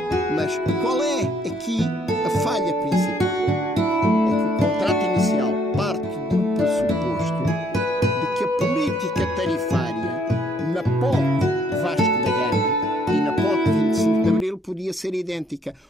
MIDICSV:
0, 0, Header, 1, 2, 480
1, 0, Start_track
1, 0, Tempo, 563380
1, 75, Time_signature, 4, 2, 24, 8
1, 4395, Tempo, 571429
1, 7755, Tempo, 564440
1, 12214, End_track
2, 0, Start_track
2, 0, Title_t, "Steel-string acoustic guitar"
2, 0, Program_c, 0, 25
2, 0, Note_on_c, 0, 68, 82
2, 90, Note_on_c, 0, 40, 73
2, 100, Note_on_c, 0, 66, 86
2, 320, Note_off_c, 0, 68, 0
2, 335, Note_on_c, 0, 64, 52
2, 517, Note_off_c, 0, 40, 0
2, 559, Note_on_c, 0, 52, 61
2, 579, Note_off_c, 0, 64, 0
2, 582, Note_on_c, 0, 64, 81
2, 992, Note_off_c, 0, 52, 0
2, 1028, Note_off_c, 0, 64, 0
2, 1037, Note_on_c, 0, 47, 62
2, 1040, Note_on_c, 0, 64, 48
2, 1051, Note_off_c, 0, 66, 0
2, 1274, Note_off_c, 0, 64, 0
2, 1277, Note_on_c, 0, 64, 42
2, 1472, Note_off_c, 0, 47, 0
2, 1519, Note_on_c, 0, 52, 58
2, 1524, Note_on_c, 0, 59, 50
2, 1771, Note_off_c, 0, 64, 0
2, 1774, Note_on_c, 0, 69, 98
2, 1952, Note_off_c, 0, 52, 0
2, 1997, Note_on_c, 0, 50, 73
2, 2001, Note_off_c, 0, 59, 0
2, 2006, Note_on_c, 0, 62, 48
2, 2428, Note_off_c, 0, 50, 0
2, 2482, Note_on_c, 0, 54, 60
2, 2483, Note_off_c, 0, 69, 0
2, 2487, Note_on_c, 0, 68, 109
2, 2721, Note_off_c, 0, 68, 0
2, 2728, Note_on_c, 0, 66, 98
2, 2909, Note_off_c, 0, 54, 0
2, 2956, Note_on_c, 0, 50, 62
2, 2961, Note_off_c, 0, 62, 0
2, 2965, Note_on_c, 0, 62, 43
2, 3198, Note_off_c, 0, 66, 0
2, 3207, Note_on_c, 0, 64, 95
2, 3385, Note_off_c, 0, 50, 0
2, 3426, Note_on_c, 0, 54, 61
2, 3433, Note_on_c, 0, 57, 44
2, 3662, Note_off_c, 0, 62, 0
2, 3673, Note_on_c, 0, 62, 47
2, 3861, Note_off_c, 0, 54, 0
2, 3884, Note_off_c, 0, 62, 0
2, 3907, Note_on_c, 0, 50, 79
2, 3930, Note_on_c, 0, 62, 90
2, 4154, Note_off_c, 0, 64, 0
2, 4157, Note_on_c, 0, 66, 76
2, 4342, Note_off_c, 0, 50, 0
2, 4391, Note_off_c, 0, 57, 0
2, 4394, Note_on_c, 0, 54, 57
2, 4401, Note_on_c, 0, 57, 47
2, 4641, Note_off_c, 0, 62, 0
2, 4824, Note_off_c, 0, 54, 0
2, 4882, Note_on_c, 0, 50, 62
2, 5115, Note_off_c, 0, 66, 0
2, 5128, Note_on_c, 0, 64, 45
2, 5311, Note_off_c, 0, 50, 0
2, 5358, Note_off_c, 0, 57, 0
2, 5358, Note_on_c, 0, 54, 57
2, 5370, Note_on_c, 0, 57, 44
2, 5595, Note_on_c, 0, 62, 77
2, 5791, Note_off_c, 0, 54, 0
2, 5837, Note_off_c, 0, 62, 0
2, 5845, Note_off_c, 0, 57, 0
2, 5846, Note_off_c, 0, 64, 0
2, 5846, Note_on_c, 0, 40, 64
2, 5850, Note_on_c, 0, 64, 83
2, 5854, Note_on_c, 0, 52, 52
2, 6100, Note_off_c, 0, 52, 0
2, 6104, Note_on_c, 0, 52, 48
2, 6274, Note_off_c, 0, 40, 0
2, 6313, Note_off_c, 0, 52, 0
2, 6317, Note_on_c, 0, 52, 57
2, 6340, Note_on_c, 0, 68, 88
2, 6563, Note_off_c, 0, 64, 0
2, 6567, Note_on_c, 0, 71, 95
2, 6748, Note_off_c, 0, 52, 0
2, 6789, Note_off_c, 0, 71, 0
2, 6799, Note_on_c, 0, 71, 102
2, 6806, Note_on_c, 0, 47, 60
2, 7047, Note_off_c, 0, 68, 0
2, 7232, Note_off_c, 0, 47, 0
2, 7277, Note_off_c, 0, 71, 0
2, 7293, Note_on_c, 0, 73, 97
2, 7297, Note_on_c, 0, 52, 62
2, 7510, Note_off_c, 0, 73, 0
2, 7513, Note_on_c, 0, 71, 83
2, 7717, Note_off_c, 0, 52, 0
2, 7753, Note_on_c, 0, 68, 95
2, 7777, Note_on_c, 0, 40, 81
2, 8011, Note_on_c, 0, 64, 47
2, 8198, Note_off_c, 0, 40, 0
2, 8208, Note_off_c, 0, 68, 0
2, 8218, Note_on_c, 0, 68, 91
2, 8234, Note_off_c, 0, 71, 0
2, 8243, Note_on_c, 0, 52, 59
2, 8490, Note_off_c, 0, 64, 0
2, 8494, Note_on_c, 0, 64, 41
2, 8670, Note_off_c, 0, 52, 0
2, 8722, Note_on_c, 0, 47, 64
2, 8725, Note_on_c, 0, 71, 51
2, 8959, Note_off_c, 0, 71, 0
2, 8970, Note_on_c, 0, 71, 48
2, 9148, Note_off_c, 0, 47, 0
2, 9184, Note_off_c, 0, 68, 0
2, 9194, Note_on_c, 0, 47, 60
2, 9422, Note_off_c, 0, 71, 0
2, 9426, Note_off_c, 0, 64, 0
2, 9426, Note_on_c, 0, 64, 83
2, 9429, Note_off_c, 0, 47, 0
2, 9432, Note_on_c, 0, 49, 66
2, 9668, Note_off_c, 0, 49, 0
2, 9668, Note_off_c, 0, 64, 0
2, 9670, Note_on_c, 0, 66, 91
2, 9671, Note_on_c, 0, 50, 72
2, 9931, Note_on_c, 0, 62, 51
2, 10101, Note_off_c, 0, 50, 0
2, 10155, Note_on_c, 0, 57, 69
2, 10161, Note_on_c, 0, 69, 106
2, 10388, Note_off_c, 0, 69, 0
2, 10392, Note_on_c, 0, 71, 109
2, 10580, Note_off_c, 0, 57, 0
2, 10611, Note_off_c, 0, 71, 0
2, 10615, Note_on_c, 0, 69, 98
2, 10623, Note_off_c, 0, 66, 0
2, 10629, Note_on_c, 0, 45, 64
2, 10871, Note_on_c, 0, 64, 44
2, 11059, Note_off_c, 0, 45, 0
2, 11079, Note_off_c, 0, 64, 0
2, 11082, Note_on_c, 0, 66, 86
2, 11111, Note_on_c, 0, 57, 60
2, 11338, Note_off_c, 0, 69, 0
2, 11341, Note_on_c, 0, 64, 90
2, 11545, Note_off_c, 0, 57, 0
2, 11572, Note_off_c, 0, 62, 0
2, 11578, Note_on_c, 0, 50, 77
2, 11587, Note_on_c, 0, 57, 51
2, 11820, Note_off_c, 0, 66, 0
2, 11830, Note_off_c, 0, 57, 0
2, 11847, Note_on_c, 0, 57, 50
2, 12019, Note_off_c, 0, 50, 0
2, 12073, Note_off_c, 0, 57, 0
2, 12075, Note_on_c, 0, 54, 62
2, 12084, Note_on_c, 0, 57, 47
2, 12214, Note_off_c, 0, 54, 0
2, 12214, Note_off_c, 0, 57, 0
2, 12214, Note_off_c, 0, 64, 0
2, 12214, End_track
0, 0, End_of_file